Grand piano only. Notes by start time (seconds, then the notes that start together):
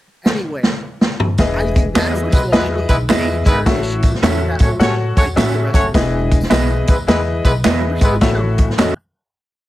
1.39 E3 E4 G#4 B4 D#5
1.96 E4 G#4 B4 D#5
2.52 E4 G#4 B4 D#5
3.10 E4 G#4 B4 D#5
3.66 A2 F#4 A4 C#5 E5
4.23 F#4 A4 C#5 E5
4.79 F#4 A4 C#5 F#5
5.36 F#4 A4 C#5 E5
5.94 E3 E4 G#4 B4 D#5
6.50 E4 G#4 B4 D#5
7.08 E4 G#4 B4 D#5
7.64 E4 G#4 B4 D#5
8.21 A2 F#4 A4 C#5 E5
8.78 F#4 A4 C#5 D#5